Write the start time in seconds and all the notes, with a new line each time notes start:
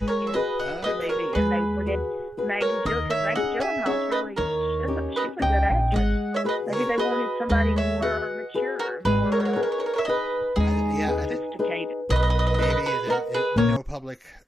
Already playing: G#3
0.08 A#4 C#5
0.27 C#5 E5
0.34 F#4 G#4 B4 D#5
0.59 D#5 F#5
0.82 F#4 G#4 B4 D#5
0.86 B4
1.09 A#4 C#5
1.33 D#2 G#3 G#4 B4
1.86 F#4 G#4 B4
2.37 F#4 G#4 B4
2.61 A#4 C#5
2.85 D#2 D#3 A#4 D#5
3.10 C#5 E5
3.35 C#4 D#4 G#4 D#5 F#5
3.60 E5 G#5
3.85 C#4 D#4 G#4 C#5 E5
4.11 B4 D#5
4.36 D#2 D#3 A#4 C#5
4.88 C#4 D#4 G4
5.16 B4 D#5
5.39 C#2 C#4 D#4 G4 D#5 G5
5.70 A#1
5.92 G#1 G#3 D#5
5.96 F#5
6.34 C#5 E5
6.44 F#4 G#4 B4
6.49 D#5
6.73 A#4 C#5
6.97 F#4 G#4 B4 D#5
7.49 D#2 G#3 B4 D#5
7.76 C#5 E5
8.01 F#4 G#4 B4 D#5 F#5
8.54 F#4 G#4 B4
8.79 F#4 A#4
9.05 G#1 G#3 G#4 B4
9.32 A#4 C#5
9.40 C#5
9.45 A#4 C#5
9.53 D#4 G#4 A#4 B4 C#5
9.62 A#4 C#5
9.70 A#4 C#5
9.78 A#4 C#5
9.86 A#4 C#5
9.93 A#4 C#5
9.98 C#5 E5
10.05 D#4 G#4 B4 D#5
10.09 B4
10.56 D#2 G#3 G#4
10.60 D#4
11.07 D#4 G#4 B4
11.59 D#4 G#4 B4
12.09 B1 B3 B4 D#5
12.16 B4 D#5
12.23 D#5
12.28 B4 D#5
12.35 B4
12.39 B4 D#5
12.47 B4 D#5
12.54 D#5
12.58 A#4 B4 D#5
12.66 B4
12.70 B4 D#5
12.86 G#4 B4
13.07 A#4 B4 D#5
13.12 F#4
13.34 G#4 B4
13.56 A#1 A#3 A#4 C#5